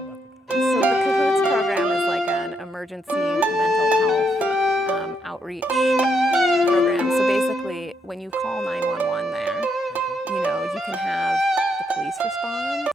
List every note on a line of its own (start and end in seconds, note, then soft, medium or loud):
0.49 0.82 C4 medium
0.49 0.83 C5 loud
0.49 0.80 C5 medium
0.81 1.79 G4 loud
0.81 1.01 F5 loud
0.81 1.46 G5 loud
1.01 1.42 G5 loud
1.44 1.77 F5 medium
1.44 1.75 F5 medium
1.77 2.43 F4 medium
1.77 2.23 F5 medium
1.77 2.39 F5 loud
2.28 2.42 F5 medium
3.09 3.45 D4 medium
3.09 3.44 D5 medium
3.09 3.40 D5 medium
3.42 4.42 A4 loud
3.42 3.88 A5 loud
3.42 4.10 A5 loud
3.91 4.37 A5 medium
4.09 4.41 G5 medium
4.40 5.05 G4 medium
4.40 4.86 G5 medium
4.40 5.02 G5 loud
4.89 5.04 D5 medium
5.62 5.69 D5 medium
5.70 6.30 C4 medium
5.70 6.00 C5 medium
5.70 6.05 C5 loud
5.99 6.31 G5 loud
6.04 6.36 G5 loud
6.33 7.01 F4 loud
6.33 6.64 F5 medium
6.33 6.67 F5 loud
6.68 6.98 D5 medium
6.68 6.99 D5 medium
6.99 7.66 C4 medium
6.99 7.62 C5 medium
6.99 7.63 C5 loud
8.33 8.79 C5 medium
8.33 8.99 C5 medium
8.82 8.97 C5 medium
8.97 9.65 D5 medium
8.97 9.45 D5 medium
9.47 9.62 D5 medium
9.63 9.93 C5 medium
9.63 9.95 C5 medium
9.95 10.26 C5 medium
10.27 10.43 C5 medium
10.27 10.46 C5 medium
10.44 10.90 D5 medium
10.44 10.78 D5 medium
10.76 10.94 F5 medium
10.93 11.89 G5 loud
10.93 11.32 G5 medium
11.32 11.54 F5 medium
11.57 11.87 A5 medium
11.89 12.19 G5 medium
11.89 12.20 G5 medium
12.20 12.82 F5 medium
12.20 12.87 F5 medium
12.86 12.92 D5 medium